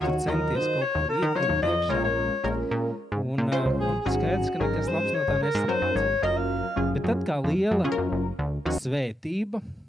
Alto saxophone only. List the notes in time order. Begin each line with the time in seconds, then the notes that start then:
Already playing: F#4
0.29 A#4
0.55 C5
0.82 C#5
1.09 A#4
1.36 C#5
1.63 D#5
1.90 C#5
2.04 C#5
3.80 G#4
4.00 G#4
4.07 F#4
4.61 A#4
4.88 C5
5.15 C#5
5.42 A#4
5.69 C5
5.96 C#5
6.23 D#5
6.37 F5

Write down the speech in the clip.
tur centies kaut kur iekļūt iekšā. Un, nu, skaidrs, ka nekas labs no tā nesanāca. Bet tad kā liela svētība,